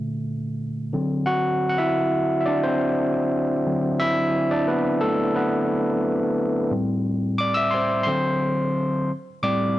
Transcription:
0.00 0.95 A#2 soft
0.00 0.93 D3 soft
0.00 0.94 A3 medium
0.93 1.91 D3 medium
0.93 1.91 F#3 soft
0.93 1.92 C4 medium
1.26 1.68 F#4 medium
1.26 1.67 F#5 medium
1.69 1.77 F#5 medium
1.78 2.39 E4 medium
1.78 2.39 E5 medium
2.41 2.46 E5 medium
2.46 2.63 D4 medium
2.46 2.64 D5 medium
2.63 3.63 C4 medium
2.63 3.62 C5 medium
3.66 4.64 D3 medium
3.66 4.64 F#3 medium
3.66 4.64 C4 medium
4.00 4.48 E4 medium
4.00 4.52 E5 loud
4.51 4.67 D4 medium
4.51 4.68 D5 medium
4.68 5.00 B3 medium
4.68 5.03 B4 medium
5.01 5.33 A3 medium
5.01 5.33 A4 medium
5.35 6.34 B3 medium
5.35 6.34 B4 medium
6.71 7.69 A2 medium
6.71 7.70 G3 soft
6.71 7.70 C4 medium
7.38 7.56 D5 medium
7.38 7.57 D6 loud
7.54 7.73 E5 medium
7.54 7.73 E6 loud
7.71 8.05 C5 medium
7.71 8.02 C6 medium
8.03 8.52 D3 medium
8.03 8.53 F#3 medium
8.03 9.04 C6 medium
8.07 8.53 C4 medium
8.07 9.06 C5 medium
9.43 9.79 A2 medium
9.43 9.79 G3 medium
9.43 9.79 C4 medium
9.43 9.79 D5 medium
9.43 9.79 D6 loud

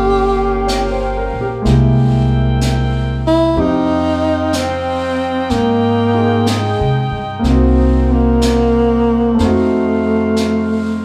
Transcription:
0.00 1.28 G1 medium
0.00 1.63 A#3 medium
0.00 1.63 A#3 soft
0.00 1.62 C#4 medium
0.00 1.64 C#4 soft
0.00 1.65 F4 soft
0.00 1.34 G4 medium
0.00 1.63 A4 soft
0.00 1.61 F5 medium
0.00 1.62 G5 medium
0.67 1.12 C#5 soft
0.67 brush sweep soft
0.67 snare soft
0.67 hi-hat pedal soft
0.91 1.32 C5 soft
1.17 1.46 A#4 soft
1.33 1.63 A#1 medium
1.41 1.65 G4 soft
1.62 3.54 C2 medium
1.62 3.56 G#3 soft
1.62 3.58 A#3 soft
1.62 3.58 E4 soft
1.62 brush sweep soft
1.62 snare soft
1.67 3.42 C4 medium
1.67 3.56 G4 soft
1.67 3.42 A#4 medium
1.67 3.42 E5 medium
1.67 3.42 G5 medium
2.61 brush sweep soft
2.61 snare soft
2.61 hi-hat pedal soft
3.27 3.61 E4 medium
3.56 5.46 F2 medium
3.56 7.44 F3 soft
3.56 7.41 C4 soft
3.56 6.12 D#4 soft
3.56 11.05 D#4 medium
3.56 4.57 D#4 medium
3.56 7.45 G4 soft
3.56 5.50 F5 medium
3.56 7.42 G5 medium
3.56 brush sweep soft
4.53 5.52 C4 medium
4.53 brush sweep soft
4.53 snare soft
4.53 hi-hat pedal soft
5.50 6.76 G#2 medium
5.50 6.51 A#3 medium
5.50 7.42 D#5 medium
5.50 brush sweep soft
5.50 snare soft
6.13 7.44 D#4 soft
6.13 7.44 F4 soft
6.13 7.45 G#4 soft
6.46 7.27 G#3 medium
6.46 brush sweep soft
6.46 snare soft
6.46 hi-hat pedal soft
6.80 7.10 C3 soft
7.11 7.42 G2 medium
7.39 9.36 A#3 soft
7.39 9.35 C4 soft
7.43 9.34 C2 medium
7.43 9.39 D#4 soft
7.43 9.38 A#4 medium
7.43 9.37 C5 medium
7.43 9.37 F#5 medium
7.43 brush sweep soft
7.43 snare soft
7.48 8.14 C4 medium
7.48 9.41 F#4 soft
8.13 9.45 A#3 medium
8.42 brush sweep soft
8.42 snare soft
8.42 hi-hat pedal soft
9.33 11.05 A3 soft
9.33 11.05 C4 soft
9.39 11.05 F2 medium
9.39 11.05 D#4 soft
9.39 11.05 F#4 medium
9.39 11.05 A4 medium
9.39 11.05 F5 medium
9.39 brush sweep soft
9.39 snare soft
9.43 11.03 A3 medium
9.43 11.05 F#4 medium
10.36 brush sweep soft
10.36 snare soft
10.36 hi-hat pedal soft

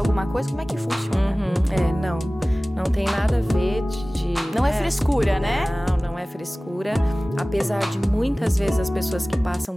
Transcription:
0.01 0.39 A1 loud
0.01 1.72 C#3 medium
0.01 1.73 A3 medium
0.01 kick loud
0.01 closed hi-hat medium
0.06 1.75 E4 medium
0.06 1.76 G#4 medium
0.37 0.55 C#3 loud
0.48 closed hi-hat medium
0.53 0.69 A1 loud
0.70 1.11 A2 loud
0.70 closed hi-hat medium
0.91 clap loud
0.91 closed hi-hat medium
1.13 1.47 A1 loud
1.13 kick medium
1.13 closed hi-hat medium
1.45 1.55 E3 loud
1.56 1.77 A1 loud
1.56 kick loud
1.56 closed hi-hat medium
1.67 closed hi-hat medium
1.73 3.44 D3 medium
1.73 3.46 A3 medium
1.77 2.22 D2 loud
1.77 3.47 E4 medium
1.77 3.48 F#4 medium
1.77 kick loud
1.77 closed hi-hat medium
2.21 2.41 C#2 loud
2.21 closed hi-hat medium
2.42 2.84 D2 loud
2.42 kick loud
2.42 closed hi-hat medium
2.64 closed hi-hat medium
2.85 3.16 D2 loud
2.85 kick medium
2.85 closed hi-hat medium
3.07 clap loud
3.07 closed hi-hat medium
3.18 3.28 D2 loud
3.18 kick medium
3.28 3.49 A2 loud
3.28 kick loud
3.28 closed hi-hat medium
3.46 4.12 F#1 loud
3.46 5.17 C#3 medium
3.46 5.19 A3 medium
3.46 kick loud
3.46 closed hi-hat medium
3.52 5.20 F#4 medium
3.52 5.22 G#4 medium
3.93 closed hi-hat medium
4.15 4.36 F#1 loud
4.15 closed hi-hat medium
4.36 clap loud
4.36 closed hi-hat medium
4.58 4.99 F#1 loud
4.58 kick medium
4.58 closed hi-hat medium
5.01 5.22 F#1 loud
5.01 kick loud
5.01 closed hi-hat medium
5.12 closed hi-hat medium
5.18 6.90 D3 medium
5.18 6.91 B3 medium
5.23 5.85 E1 loud
5.23 6.92 E4 medium
5.23 6.94 G#4 medium
5.23 kick loud
5.23 closed hi-hat medium
5.66 closed hi-hat medium
5.88 6.09 E1 loud
5.88 kick loud
5.88 closed hi-hat medium
6.92 7.29 A1 loud
6.92 8.63 C#3 medium
6.92 8.64 A3 medium
6.92 kick loud
6.92 closed hi-hat medium
6.97 8.65 E4 medium
6.97 8.67 G#4 medium
7.28 7.46 C#3 loud
7.39 closed hi-hat medium
7.44 7.59 A1 loud
7.60 8.02 A2 loud
7.60 cross-stick medium
7.60 closed hi-hat medium
7.82 clap loud
7.82 closed hi-hat medium
8.03 8.37 A1 loud
8.03 kick medium
8.03 closed hi-hat medium
8.36 8.46 E3 loud
8.46 8.67 A1 loud
8.46 kick loud
8.46 closed hi-hat medium
8.57 closed hi-hat medium
8.64 9.65 D3 medium
8.64 9.65 A3 medium
8.68 9.13 D2 loud
8.68 9.65 E4 medium
8.68 9.65 F#4 medium
8.68 kick loud
8.68 closed hi-hat medium
9.11 9.32 C#2 loud
9.11 closed hi-hat medium
9.33 9.65 D2 loud
9.33 kick loud
9.33 cross-stick medium
9.33 closed hi-hat medium
9.54 closed hi-hat medium

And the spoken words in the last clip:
alguma coisa? Como é que funciona? Uhum, é, não. Não tem nada a ver de. de não é né? é frescura, não, né? Não, não é frescura. Apesar de muitas vezes as pessoas que passam